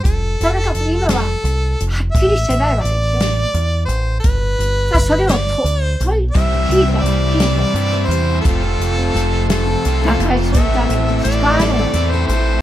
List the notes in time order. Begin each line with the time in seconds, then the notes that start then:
0.03 F1 A4, kick, closed hi-hat
0.40 F1, closed hi-hat
0.75 F1, closed hi-hat
1.09 A4, snare, closed hi-hat
1.44 C2, closed hi-hat
1.80 F1, closed hi-hat
2.12 A1 E5, kick, closed hi-hat
2.49 A1, closed hi-hat
2.81 A1 D5
2.85 closed hi-hat
3.20 snare, closed hi-hat
3.54 E2, closed hi-hat
3.86 A1 C5, closed hi-hat
4.20 B4
4.24 G1, kick, closed hi-hat
4.59 G1, closed hi-hat
4.94 G1, kick, closed hi-hat
5.27 D5, snare, closed hi-hat
5.64 D2, closed hi-hat
5.83 C5
6.00 B1, closed hi-hat
6.31 C2 C3 E3 C5 E5 G5 E6, kick
6.36 E3 G3 C4 E4 C5, closed hi-hat
6.53 G3 C4 E4 C5
6.69 C2, closed hi-hat
6.88 G3 C4 E4 C5
7.02 C2 G3 D5
7.06 C4 E4 C5, closed hi-hat
7.40 C3 E3 G3 C4 E4 C5, snare, closed hi-hat
7.57 G3 C4 E4 C5
7.74 G2 C3 E3 G3 C4 E4, closed hi-hat
7.92 G3 C4 E4 C5
8.06 E2 C5
8.10 G3 C4 E4 C5, closed hi-hat
8.41 F3 A3 A4 F5 C6
8.45 F1 F2 C3 F3 A3 C4 F4 A4, kick, closed hi-hat
8.63 C4 F4 A4
8.79 F1, closed hi-hat
8.96 C4 F4 A4
9.14 F1 A3 C4 F4 A4, closed hi-hat
9.49 F3 A3 C4 F4 A4, snare, closed hi-hat
9.67 C4 F4 A4
9.85 C2 F2 C3 F3 A3 C4 F4, closed hi-hat
10.02 C4 F4 A4
10.19 F1 A3 C4 F4 A4, closed hi-hat
10.52 A1 A2 E3 A4 E5 C6, kick, closed hi-hat
10.56 A2 E3 A3 C4 E4 A4
10.74 A3 C4 E4 A4
10.89 A1, closed hi-hat
11.08 A3 C4 E4 A4
11.24 A1 A3 C4 E4 A4 D5, closed hi-hat
11.59 A2 E3 A3 C4 E4 A4, snare, closed hi-hat
11.79 A3 C4 E4 A4
11.93 E2 A2 E3 A3 C4 E4, closed hi-hat
12.11 A3 C4 E4 A4 C5
12.27 A1 A3 C4 C5, closed hi-hat
12.31 E4 A4